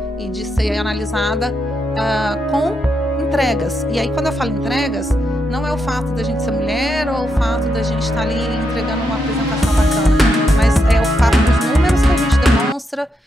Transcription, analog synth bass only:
0.00 0.54 G#1 medium
0.57 2.81 C#2 medium
2.84 5.07 C#2 medium
5.10 7.34 B1 medium
7.36 9.60 B1 medium
9.63 9.73 C#2 loud
9.77 9.87 C#2 medium
10.05 10.16 G#1 medium
10.20 10.30 G#1 loud
10.48 10.58 G#1 medium
10.62 10.72 B1 medium
10.76 10.86 C#2 loud
10.90 11.01 C#2 medium
11.19 11.29 C#2 medium
11.33 11.43 C#2 loud
11.47 11.57 C#2 medium
11.75 11.85 C#2 medium
11.89 11.99 C#2 loud
12.04 12.14 C#2 medium
12.32 12.42 C#2 medium
12.46 12.56 C#2 loud

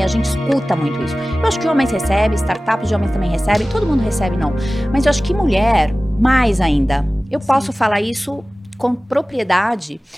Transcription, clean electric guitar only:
0.00 3.56 C#3 medium
0.00 1.01 D#4 medium
0.00 1.51 F4 medium
0.00 1.98 A#4 medium
0.51 3.51 A#3 medium
1.02 2.03 D#4 medium
1.53 2.53 F4 medium
2.03 3.05 D#4 medium
2.54 3.62 F4 medium
3.05 3.57 D#4 medium
3.51 7.19 G#3 medium
3.58 7.25 C4 medium
3.63 7.30 G4 medium
3.67 7.35 A#4 medium

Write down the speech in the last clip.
E a gente escuta muito isso. Eu acho que homens recebem, startups de homens também recebem, todo mundo recebe, não. Mas eu acho que mulher, mais ainda. Eu Sim. posso falar isso com propriedade,